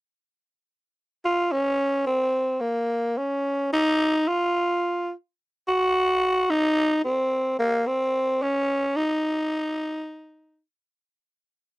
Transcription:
0, 0, Header, 1, 2, 480
1, 0, Start_track
1, 0, Tempo, 500000
1, 11310, End_track
2, 0, Start_track
2, 0, Title_t, "Tenor saxophone"
2, 0, Program_c, 0, 66
2, 1201, Note_on_c, 0, 65, 86
2, 1458, Note_on_c, 0, 61, 92
2, 1472, Note_off_c, 0, 65, 0
2, 1978, Note_off_c, 0, 61, 0
2, 1984, Note_on_c, 0, 60, 91
2, 2503, Note_on_c, 0, 58, 76
2, 2517, Note_off_c, 0, 60, 0
2, 3049, Note_on_c, 0, 61, 77
2, 3064, Note_off_c, 0, 58, 0
2, 3574, Note_off_c, 0, 61, 0
2, 3581, Note_on_c, 0, 63, 101
2, 4109, Note_on_c, 0, 65, 90
2, 4124, Note_off_c, 0, 63, 0
2, 4900, Note_off_c, 0, 65, 0
2, 5453, Note_on_c, 0, 66, 106
2, 6240, Note_on_c, 0, 63, 104
2, 6255, Note_off_c, 0, 66, 0
2, 6761, Note_off_c, 0, 63, 0
2, 6765, Note_on_c, 0, 60, 83
2, 7251, Note_off_c, 0, 60, 0
2, 7290, Note_on_c, 0, 58, 92
2, 7556, Note_on_c, 0, 60, 86
2, 7571, Note_off_c, 0, 58, 0
2, 8086, Note_on_c, 0, 61, 96
2, 8100, Note_off_c, 0, 60, 0
2, 8604, Note_on_c, 0, 63, 93
2, 8618, Note_off_c, 0, 61, 0
2, 10191, Note_off_c, 0, 63, 0
2, 11310, End_track
0, 0, End_of_file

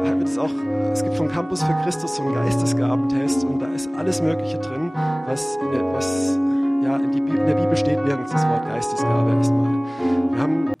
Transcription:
0, 0, Header, 1, 3, 480
1, 0, Start_track
1, 0, Tempo, 672646
1, 410, Time_signature, 5, 3, 24, 8
1, 7664, End_track
2, 0, Start_track
2, 0, Title_t, "Harp"
2, 0, Program_c, 0, 46
2, 0, Note_on_c, 0, 59, 68
2, 0, Note_on_c, 0, 61, 54
2, 0, Note_on_c, 0, 65, 62
2, 0, Note_on_c, 0, 68, 64
2, 174, Note_on_c, 0, 63, 58
2, 412, Note_off_c, 0, 63, 0
2, 414, Note_on_c, 0, 63, 67
2, 590, Note_off_c, 0, 68, 0
2, 892, Note_on_c, 0, 66, 55
2, 935, Note_off_c, 0, 65, 0
2, 949, Note_off_c, 0, 59, 0
2, 1133, Note_on_c, 0, 59, 67
2, 1378, Note_on_c, 0, 68, 60
2, 1612, Note_off_c, 0, 61, 0
2, 1615, Note_on_c, 0, 61, 72
2, 1854, Note_on_c, 0, 65, 59
2, 1896, Note_off_c, 0, 66, 0
2, 2082, Note_off_c, 0, 61, 0
2, 2085, Note_on_c, 0, 61, 55
2, 2321, Note_off_c, 0, 65, 0
2, 2324, Note_on_c, 0, 65, 71
2, 2344, Note_off_c, 0, 63, 0
2, 2569, Note_on_c, 0, 63, 61
2, 2804, Note_off_c, 0, 63, 0
2, 2807, Note_on_c, 0, 63, 75
2, 3000, Note_off_c, 0, 68, 0
2, 3284, Note_on_c, 0, 66, 63
2, 3327, Note_off_c, 0, 65, 0
2, 3349, Note_off_c, 0, 59, 0
2, 3526, Note_on_c, 0, 59, 65
2, 3764, Note_on_c, 0, 68, 61
2, 3998, Note_off_c, 0, 61, 0
2, 4001, Note_on_c, 0, 61, 69
2, 4237, Note_off_c, 0, 66, 0
2, 4239, Note_on_c, 0, 66, 63
2, 4478, Note_off_c, 0, 61, 0
2, 4481, Note_on_c, 0, 61, 53
2, 4727, Note_on_c, 0, 65, 66
2, 4736, Note_off_c, 0, 63, 0
2, 4770, Note_off_c, 0, 66, 0
2, 4967, Note_on_c, 0, 63, 57
2, 5208, Note_off_c, 0, 63, 0
2, 5210, Note_on_c, 0, 63, 82
2, 5387, Note_off_c, 0, 68, 0
2, 5688, Note_on_c, 0, 66, 66
2, 5731, Note_off_c, 0, 65, 0
2, 5742, Note_off_c, 0, 59, 0
2, 5927, Note_on_c, 0, 59, 77
2, 6172, Note_on_c, 0, 68, 71
2, 6405, Note_off_c, 0, 61, 0
2, 6408, Note_on_c, 0, 61, 83
2, 6644, Note_on_c, 0, 65, 75
2, 6687, Note_off_c, 0, 66, 0
2, 6884, Note_off_c, 0, 61, 0
2, 6887, Note_on_c, 0, 61, 68
2, 7123, Note_off_c, 0, 65, 0
2, 7126, Note_on_c, 0, 65, 84
2, 7140, Note_off_c, 0, 63, 0
2, 7368, Note_on_c, 0, 63, 77
2, 7607, Note_off_c, 0, 63, 0
2, 7610, Note_on_c, 0, 63, 88
2, 7664, Note_off_c, 0, 59, 0
2, 7664, Note_off_c, 0, 61, 0
2, 7664, Note_off_c, 0, 63, 0
2, 7664, Note_off_c, 0, 65, 0
2, 7664, Note_off_c, 0, 68, 0
2, 7664, End_track
3, 0, Start_track
3, 0, Title_t, "Bass clarinet"
3, 0, Program_c, 1, 71
3, 0, Note_on_c, 1, 42, 75
3, 116, Note_off_c, 1, 42, 0
3, 414, Note_on_c, 1, 44, 65
3, 971, Note_off_c, 1, 44, 0
3, 1132, Note_on_c, 1, 51, 82
3, 1317, Note_off_c, 1, 51, 0
3, 1615, Note_on_c, 1, 46, 69
3, 2172, Note_off_c, 1, 46, 0
3, 2331, Note_on_c, 1, 41, 84
3, 2516, Note_off_c, 1, 41, 0
3, 2812, Note_on_c, 1, 44, 70
3, 3370, Note_off_c, 1, 44, 0
3, 3530, Note_on_c, 1, 51, 85
3, 3715, Note_off_c, 1, 51, 0
3, 4013, Note_on_c, 1, 42, 70
3, 4570, Note_off_c, 1, 42, 0
3, 5211, Note_on_c, 1, 44, 77
3, 5769, Note_off_c, 1, 44, 0
3, 5930, Note_on_c, 1, 51, 95
3, 6115, Note_off_c, 1, 51, 0
3, 6412, Note_on_c, 1, 46, 85
3, 6970, Note_off_c, 1, 46, 0
3, 7132, Note_on_c, 1, 41, 96
3, 7317, Note_off_c, 1, 41, 0
3, 7610, Note_on_c, 1, 44, 92
3, 7664, Note_off_c, 1, 44, 0
3, 7664, End_track
0, 0, End_of_file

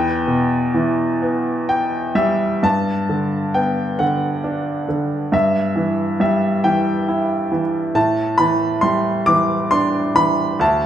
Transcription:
0, 0, Header, 1, 2, 480
1, 0, Start_track
1, 0, Key_signature, 1, "major"
1, 0, Tempo, 937500
1, 1352, Tempo, 906344
1, 1353, Time_signature, 6, 3, 24, 8
1, 2312, Tempo, 878477
1, 5810, End_track
2, 0, Start_track
2, 0, Title_t, "Grand piano"
2, 0, Program_c, 0, 0
2, 0, Note_on_c, 0, 40, 68
2, 0, Note_on_c, 0, 71, 55
2, 0, Note_on_c, 0, 79, 75
2, 25, Control_c, 0, 64, 127
2, 140, Note_on_c, 0, 47, 53
2, 381, Note_on_c, 0, 52, 56
2, 625, Note_on_c, 0, 59, 58
2, 857, Note_off_c, 0, 79, 0
2, 865, Note_on_c, 0, 79, 65
2, 1090, Note_off_c, 0, 47, 0
2, 1093, Note_off_c, 0, 79, 0
2, 1096, Note_off_c, 0, 71, 0
2, 1102, Note_on_c, 0, 55, 56
2, 1102, Note_on_c, 0, 76, 68
2, 1327, Note_off_c, 0, 52, 0
2, 1328, Note_off_c, 0, 40, 0
2, 1328, Note_off_c, 0, 59, 0
2, 1329, Note_off_c, 0, 76, 0
2, 1338, Note_off_c, 0, 55, 0
2, 1347, Note_on_c, 0, 43, 55
2, 1350, Note_on_c, 0, 81, 77
2, 1360, Control_c, 0, 64, 0
2, 1468, Control_c, 0, 64, 127
2, 1592, Note_on_c, 0, 50, 40
2, 1830, Note_on_c, 0, 79, 67
2, 1832, Note_on_c, 0, 59, 49
2, 1849, Note_off_c, 0, 81, 0
2, 2062, Note_off_c, 0, 50, 0
2, 2066, Note_on_c, 0, 78, 65
2, 2070, Note_on_c, 0, 50, 46
2, 2080, Note_off_c, 0, 79, 0
2, 2305, Note_on_c, 0, 62, 46
2, 2528, Note_off_c, 0, 78, 0
2, 2540, Note_off_c, 0, 50, 0
2, 2548, Note_on_c, 0, 50, 42
2, 2770, Note_off_c, 0, 43, 0
2, 2771, Note_off_c, 0, 59, 0
2, 2776, Note_off_c, 0, 62, 0
2, 2784, Note_off_c, 0, 50, 0
2, 2787, Note_on_c, 0, 43, 53
2, 2794, Note_on_c, 0, 76, 66
2, 2801, Control_c, 0, 64, 0
2, 2899, Control_c, 0, 64, 127
2, 3024, Note_on_c, 0, 52, 46
2, 3263, Note_off_c, 0, 76, 0
2, 3266, Note_on_c, 0, 55, 47
2, 3271, Note_on_c, 0, 76, 58
2, 3495, Note_off_c, 0, 76, 0
2, 3499, Note_off_c, 0, 52, 0
2, 3507, Note_on_c, 0, 52, 46
2, 3507, Note_on_c, 0, 79, 70
2, 3749, Note_on_c, 0, 64, 52
2, 3977, Note_off_c, 0, 52, 0
2, 3985, Note_on_c, 0, 52, 50
2, 4024, Note_off_c, 0, 79, 0
2, 4200, Note_off_c, 0, 43, 0
2, 4201, Note_off_c, 0, 55, 0
2, 4210, Note_off_c, 0, 64, 0
2, 4216, Note_off_c, 0, 52, 0
2, 4223, Note_on_c, 0, 45, 61
2, 4223, Note_on_c, 0, 81, 78
2, 4233, Control_c, 0, 64, 0
2, 4326, Control_c, 0, 64, 127
2, 4456, Note_on_c, 0, 83, 81
2, 4463, Note_on_c, 0, 52, 52
2, 4468, Note_off_c, 0, 81, 0
2, 4694, Note_on_c, 0, 84, 79
2, 4702, Note_on_c, 0, 55, 47
2, 4706, Note_off_c, 0, 83, 0
2, 4938, Note_off_c, 0, 52, 0
2, 4939, Note_on_c, 0, 86, 93
2, 4946, Note_on_c, 0, 52, 52
2, 4948, Note_off_c, 0, 84, 0
2, 5183, Note_on_c, 0, 84, 85
2, 5188, Note_on_c, 0, 62, 57
2, 5192, Note_off_c, 0, 86, 0
2, 5411, Note_off_c, 0, 84, 0
2, 5415, Note_off_c, 0, 52, 0
2, 5423, Note_on_c, 0, 52, 47
2, 5428, Note_on_c, 0, 83, 87
2, 5649, Note_off_c, 0, 45, 0
2, 5651, Note_off_c, 0, 55, 0
2, 5658, Note_off_c, 0, 62, 0
2, 5662, Note_off_c, 0, 52, 0
2, 5667, Note_on_c, 0, 38, 67
2, 5676, Note_on_c, 0, 81, 78
2, 5679, Note_off_c, 0, 83, 0
2, 5680, Control_c, 0, 64, 0
2, 5766, Control_c, 0, 64, 127
2, 5810, Note_off_c, 0, 38, 0
2, 5810, Note_off_c, 0, 81, 0
2, 5810, End_track
0, 0, End_of_file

